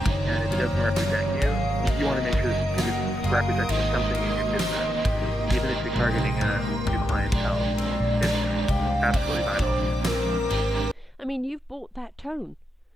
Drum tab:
RD |x-x-x-x-x-x-x-x-|x-x-x-x---------|x-x-x-x-x-x-x-x-|
TB |----x-------x---|----x-----------|----x-------x---|
SD |----o-------o---|----o---o-------|----o-------o---|
T1 |----------------|----------oo----|----------------|
T2 |----------------|------------o---|----------------|
FT |----------------|--------------oo|----------------|
BD |o-----o-o-o-----|------o-o-------|o-----o-o-o-----|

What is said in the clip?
and if it doesn't represent you, you, you want to make sure this music is representing something in your business, mm-hmm. even if you're targeting a, a new clientele. It's absolutely vital. I mean, you've bought that tone.